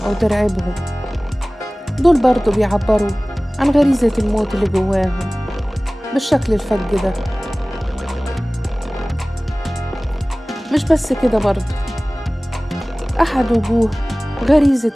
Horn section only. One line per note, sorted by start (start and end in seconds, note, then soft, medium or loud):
0.03 0.18 C4 medium
0.03 0.18 D#4 medium
0.03 0.18 F4 medium
0.03 0.18 G#4 medium
0.59 1.00 C4 medium
0.59 1.00 D#4 medium
0.59 1.00 F4 medium
0.59 1.00 G#4 loud
1.04 1.09 C4 medium
1.04 1.09 D#4 medium
1.04 1.09 F4 medium
1.04 1.09 G#4 medium
1.60 1.68 C4 medium
1.60 1.68 D#4 medium
1.60 1.68 F4 medium
1.60 1.68 G#4 loud
2.26 2.40 C4 medium
2.26 2.40 D#4 medium
2.26 2.40 F4 medium
2.26 2.40 G#4 medium
2.82 3.22 C4 medium
2.82 3.22 D#4 medium
2.82 3.22 F4 medium
2.82 3.22 G#4 medium
3.27 3.32 C4 medium
3.27 3.32 D#4 medium
3.27 3.32 F4 medium
3.27 3.32 G#4 medium
3.82 3.91 C4 medium
3.82 3.91 D#4 medium
3.82 3.91 F4 medium
3.82 3.91 G#4 loud
4.48 4.62 A#3 medium
4.48 4.62 D4 medium
4.48 4.62 F4 medium
4.48 4.62 G4 medium
5.03 5.44 A#3 medium
5.03 5.44 D4 medium
5.03 5.44 F4 medium
5.03 5.44 G4 medium
5.48 5.54 A#3 medium
5.48 5.54 D4 medium
5.48 5.54 F4 medium
5.48 5.54 G4 medium
6.04 6.13 A#3 medium
6.04 6.13 D4 medium
6.04 6.13 F4 medium
6.04 6.13 G4 loud
6.70 6.84 A#3 medium
6.70 6.84 D4 medium
6.70 6.84 F4 medium
6.70 6.84 G4 medium
7.26 7.67 A#3 medium
7.26 7.67 D4 medium
7.26 7.67 F4 medium
7.26 7.67 G4 medium
7.71 7.76 A#3 medium
7.71 7.76 D4 medium
7.71 7.76 F4 medium
7.71 7.76 G4 medium
8.26 8.35 A#3 medium
8.26 8.35 D4 medium
8.26 8.35 F4 medium
8.26 8.35 G4 loud
8.92 9.07 C4 medium
8.92 9.07 D#4 medium
8.92 9.06 F4 medium
8.92 9.07 G#4 medium
9.48 9.89 C4 medium
9.48 9.89 D#4 medium
9.48 9.89 F4 medium
9.48 9.89 G#4 medium
9.93 9.98 C4 medium
9.93 9.98 D#4 medium
9.93 9.98 F4 medium
9.93 9.98 G#4 medium
10.48 10.57 C4 loud
10.48 10.57 D#4 medium
10.48 10.57 F4 medium
10.48 10.57 G#4 loud
11.14 11.29 C4 medium
11.14 11.29 D#4 medium
11.14 11.29 F4 medium
11.14 11.29 G#4 medium
11.70 12.11 C4 medium
11.70 12.11 D#4 medium
11.70 12.11 F4 medium
11.70 12.11 G#4 loud
12.15 12.20 C4 medium
12.15 12.20 D#4 medium
12.15 12.20 F4 medium
12.15 12.20 G#4 medium
12.71 12.79 C4 loud
12.71 12.79 D#4 medium
12.71 12.79 F4 medium
12.71 12.79 G#4 loud
13.37 13.51 A#3 medium
13.37 13.51 D4 medium
13.37 13.51 F4 medium
13.37 13.51 G4 medium
13.92 14.33 A#3 medium
13.92 14.33 D4 medium
13.92 14.33 F4 medium
13.92 14.33 G4 medium
14.37 14.43 A#3 medium
14.37 14.43 D4 medium
14.37 14.43 F4 medium
14.37 14.43 G4 medium